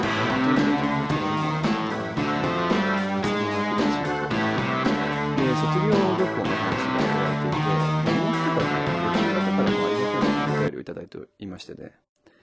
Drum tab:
CC |x---------------|----------------|----------------|----------------|
HH |--o-o-o-o-o-o-o-|o-o-o-o-o-o-o-o-|o-o-o-o-o-o-o-o-|o-o-o-o-o-o-o-o-|
SD |----o----o--o---|----o----o--o---|----o----o--o---|----o----o--o---|
BD |o-o-----o-------|o-o-----o-------|o-o-----o-------|o-o-----o-------|

CC |----------------|
HH |o-o-o-o-o-o-o-o-|
SD |----o----o--o---|
BD |o-o-----o-------|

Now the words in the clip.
あっという間に12月終わるんだなって思うとも う、焦りまくり千代子。で、卒業旅行の話がいただいていて、で、もう一方、別の方からもありがたいことにお便りをいただいていましてね、